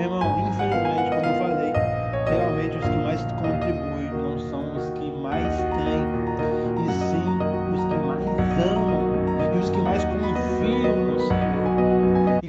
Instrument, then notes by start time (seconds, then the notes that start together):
grand piano
Already playing: F#3 A#3 F#4 A#5
0.21 G#1 G#5
0.59 F#5
0.72 D#3 B3 F4 F5
0.85 G#5
0.98 F#5
1.12 D#5
1.24 D#3 B3 F4 F5
1.74 A#1 D#5
2.13 C#5
2.27 D#3 A#3 F#4 D#5
2.82 A#1 D3 A#3 F4 F5
3.44 D#2 D#5
3.53 F5
3.61 D#5
4.11 D#3 A#3 F#4
4.75 D#3 A#3 F#4
5.32 D#2 F#5
5.45 D#5
5.58 F#4
5.71 A#5
5.85 D#3 A#3 D#5
5.99 F#4
6.14 A#2
6.27 A#5
6.39 D#3 A#3 D#5
6.51 F#4
6.64 A#2
6.76 A#5
6.88 F#2 F#5
7.01 D#5
7.14 F#4
7.27 A#5
7.40 D#3 A#3 D#5
7.53 F#4
7.66 F#3
7.78 A#5
7.91 D#3 A#3 D#5
8.03 F#4
8.16 F#3
8.27 A#5
8.38 B1 F#5
8.51 D#5
8.63 F#4
8.76 A#5
8.88 D#3 A#3 D#5
9.00 F#4
9.14 F#2
9.27 A#5
9.39 D#3 A#3 D#5
9.51 F#4
9.63 F#2
9.74 A#5
9.85 D#2 F#5
9.99 D#5
10.11 F#4
10.23 B5
10.35 F#3 B3 D#5
10.49 F#4
10.61 D#3
10.72 B5
10.84 F#3 B3 D#5
10.97 F#4
11.08 D#3
11.19 B5
11.30 B1 F#5
11.41 D#5
11.54 F#4
11.66 G#5
11.78 F#3 B3 D#5
11.90 F#4
12.03 F#2
12.15 G#5
12.27 F#3 B3 D#5
12.37 F#4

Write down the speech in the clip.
irmão, infelizmente, como eu falei, geralmente os que mais contribuem não são os que mais têm e sim os que mais amam e os que mais confiam no Senhor. E